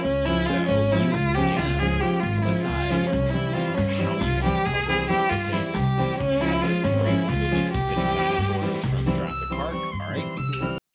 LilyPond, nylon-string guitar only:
\new Staff \with { instrumentName = "Nylon-string guitar" } { \time 7/8 \tempo 4 = 137 r8 <f aes des' f'>8 <f aes des' f'>8 r8 <f aes des' f'>8 r8 <f aes des' f'>8 | r8 <f aes des' f'>8 <f aes des' f'>8 r8 <f aes des' f'>8 r8 <f aes des' f'>8 | r8 <e g c' e'>8 <e g c' e'>8 r8 <e g c' e'>8 r8 <e g c' e'>8 | r8 <e g c' e'>8 <e g c' e'>8 r8 <e g c' e'>8 r8 <e g c' e'>8 |
r8 <f aes des' f'>8 <f aes des' f'>8 r8 <f aes des' f'>8 r8 <f aes des' f'>8 | r8 <e g c' e'>8 <e g c' e'>8 r8 <e g c' e'>8 r8 <e g c' e'>8 | r8 <e g c' e'>8 <e g c' e'>8 r8 <e g c' e'>8 r8 <e g c' e'>8 | }